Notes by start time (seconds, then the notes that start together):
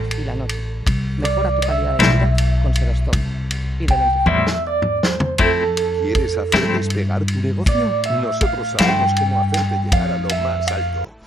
Already playing: A1 A4
0.11 ride
0.49 ride
0.86 C2, kick, ride
1.25 D5, ride
1.62 E5, ride
1.99 B1 A2 G3 C4 E4, snare, ride
2.38 ride
2.76 ride
3.13 C2, kick, ride
3.51 ride
3.88 G5, kick, ride
4.26 E2 A2 G3 C4 E4 E5, high tom
4.47 snare
4.67 D5
4.82 mid tom
5.03 C5, snare
5.20 floor tom
5.38 F2 F3 A3 C4 E4 A4, kick, ride
5.77 ride
6.15 kick, ride
6.52 G2 F3 A3 C4 E4, snare, ride
6.90 ride
7.28 ride
7.66 A2 D5, kick, ride
8.04 E5, ride
8.41 F5, kick, ride
8.78 G2 F3 A3 C4 E4 G5, snare, ride
9.17 ride
9.54 snare, ride
9.92 F2 F5, kick, ride
10.29 E5, ride
10.67 F5, ride